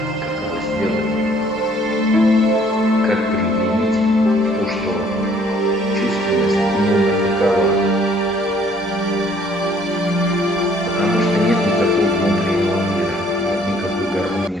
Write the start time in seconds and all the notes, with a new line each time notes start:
Already playing: G3 D4 F4 C5
0.05 A3
0.47 A4
1.66 E5
2.14 E4
4.25 G3 G4 D5 D6
4.69 A#4
4.89 G4
6.16 F5
7.40 A#4
8.50 F3
9.52 F4
10.37 A4 E5
13.73 G#5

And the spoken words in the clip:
как его сделать, как предъявить то, что чувственность именно такова. Потому что нет никакого внутреннего мира, нет никакой гармонии